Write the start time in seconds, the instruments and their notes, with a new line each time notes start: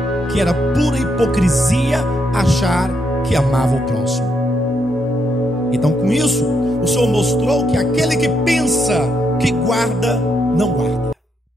Already playing: double bass section B1, analog synth pad B2 B3 E4 G#4 C#5, synth drone B3
3.96 double bass section B1, synth drone B3
4.26 analog synth pad D4 A4
10.65 analog synth pad E4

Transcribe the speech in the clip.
que era pura hipocrisia achar que amava o próximo. Então, com isso, o Senhor mostrou que aquele que pensa que guarda, não guarda.